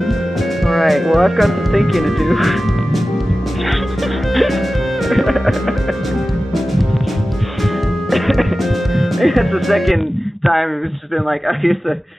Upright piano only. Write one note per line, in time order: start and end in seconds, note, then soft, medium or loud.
0.00 0.10 C4 medium
0.00 0.10 F4 medium
0.35 0.49 G#3 medium
0.35 0.49 C4 medium
0.35 0.49 F4 medium
0.87 0.94 C4 soft
0.87 0.94 F4 soft
0.99 1.13 G#3 medium
0.99 1.13 C4 medium
0.99 1.13 F4 medium
1.38 1.46 C4 soft
1.38 1.46 G4 soft
1.49 1.64 G#3 medium
1.49 1.64 C4 medium
1.49 1.64 F4 medium
1.88 1.96 C#4 soft
1.88 1.97 F4 soft
2.01 2.16 A#3 medium
2.01 2.16 C#4 medium
2.01 2.16 F4 medium
2.40 2.55 A#3 medium
2.40 2.55 C#4 medium
2.40 2.55 F4 medium
2.94 3.01 C#4 soft
2.94 3.01 F4 medium
3.06 3.20 A#3 medium
3.06 3.20 C#4 medium
3.06 3.20 G4 medium
3.42 3.51 C#4 soft
3.42 3.51 F4 soft
3.58 3.71 A#3 medium
3.58 3.72 C#4 medium
3.58 3.72 F4 medium
3.98 4.05 C4 soft
3.98 4.05 E4 soft
4.12 4.24 G3 medium
4.12 4.24 C4 medium
4.12 4.25 E4 medium
4.50 4.63 G3 medium
4.50 4.63 C4 medium
4.50 4.63 E4 medium
5.01 5.07 C4 soft
5.01 5.08 E4 soft
5.13 5.26 G3 medium
5.13 5.27 C4 medium
5.13 5.27 E4 medium
5.50 5.58 C4 soft
5.50 5.58 E4 soft
5.63 5.77 G3 medium
5.63 5.77 C4 medium
5.63 5.78 E4 medium
6.03 6.10 C4 soft
6.03 6.10 E4 soft
6.14 6.28 G3 medium
6.14 6.28 C4 medium
6.14 6.28 G4 medium
6.53 6.67 G3 medium
6.53 6.67 C4 medium
6.53 6.67 E4 medium
7.04 7.12 C4 medium
7.04 7.12 E4 medium
7.18 7.32 G3 medium
7.18 7.31 C4 soft
7.18 7.31 E4 medium
7.58 7.64 C4 soft
7.58 7.64 E4 soft
7.71 7.84 G3 medium
7.71 7.83 C4 medium
7.71 7.83 E4 medium
8.09 8.15 C4 soft
8.09 8.15 F4 soft
8.21 8.34 G#3 medium
8.21 8.34 C4 medium
8.21 8.34 E4 medium
8.59 8.73 G#3 medium
8.59 8.72 C4 medium
8.59 8.72 F4 medium
9.10 9.17 C4 soft
9.10 9.17 F4 soft
9.22 9.36 G#3 medium
9.22 9.36 C4 medium
9.22 9.36 F4 medium
9.61 9.68 C4 soft
9.61 9.68 F4 soft
9.74 9.88 G#3 medium
9.74 9.87 C4 medium
9.74 9.88 F4 medium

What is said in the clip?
All right. Well, I've got some thinking to do. That's the second time it's just been like, oh, here's the,